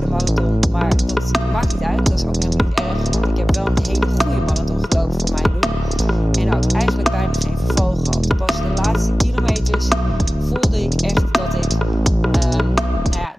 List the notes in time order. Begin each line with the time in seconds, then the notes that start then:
Already playing: D1
0.20 closed hi-hat
0.27 A1, closed hi-hat
0.38 cross-stick
0.63 kick, closed hi-hat
0.81 B1, cross-stick
0.91 kick, closed hi-hat
0.99 closed hi-hat
1.09 closed hi-hat
1.17 cross-stick
1.35 snare, closed hi-hat
1.53 D1
1.63 kick, closed hi-hat
1.70 closed hi-hat
1.88 B1
1.99 cross-stick
2.06 E1, kick, closed hi-hat
2.34 closed hi-hat
2.42 closed hi-hat
2.52 closed hi-hat
2.60 kick, cross-stick
2.77 D1, snare, closed hi-hat
3.06 closed hi-hat
3.13 A1, closed hi-hat
3.23 cross-stick
3.49 kick
3.54 closed hi-hat
3.67 B1, cross-stick
3.77 kick, closed hi-hat
3.85 closed hi-hat
3.95 closed hi-hat
4.02 cross-stick
4.20 snare, closed hi-hat
4.38 D1
4.48 kick, closed hi-hat
4.56 closed hi-hat
4.84 cross-stick
4.92 E1, kick, closed hi-hat
5.20 closed hi-hat
5.27 closed hi-hat
5.38 closed hi-hat
5.45 kick, cross-stick
5.63 D1, snare, closed hi-hat
5.91 closed hi-hat
5.99 A1, closed hi-hat
6.09 cross-stick
6.34 closed hi-hat
6.52 B1, cross-stick
6.63 closed hi-hat
6.70 closed hi-hat
6.81 closed hi-hat
6.88 cross-stick
7.06 snare, closed hi-hat
7.24 D1
7.34 closed hi-hat
7.42 closed hi-hat
7.60 B1
7.70 cross-stick
7.77 E1, kick, closed hi-hat
8.05 closed hi-hat
8.13 closed hi-hat
8.23 closed hi-hat
8.31 kick, cross-stick
8.49 D1, snare, closed hi-hat
8.77 closed hi-hat
8.84 A1, closed hi-hat
8.95 cross-stick
9.20 kick, closed hi-hat
9.38 B1, cross-stick
9.48 kick, closed hi-hat
9.56 closed hi-hat
9.66 closed hi-hat
9.74 cross-stick
9.92 snare, closed hi-hat
10.10 D1
10.20 kick, closed hi-hat
10.27 closed hi-hat
10.56 cross-stick
10.63 E1, kick, closed hi-hat
10.92 closed hi-hat
10.99 closed hi-hat
11.09 closed hi-hat
11.17 kick, cross-stick
11.35 D1, snare, closed hi-hat
11.63 closed hi-hat
11.70 A1, closed hi-hat
11.81 cross-stick
12.06 kick, closed hi-hat
12.24 B1, cross-stick
12.34 kick, closed hi-hat
12.42 closed hi-hat
12.52 closed hi-hat
12.60 cross-stick
12.78 snare, closed hi-hat
12.95 D1
13.06 kick, closed hi-hat
13.13 closed hi-hat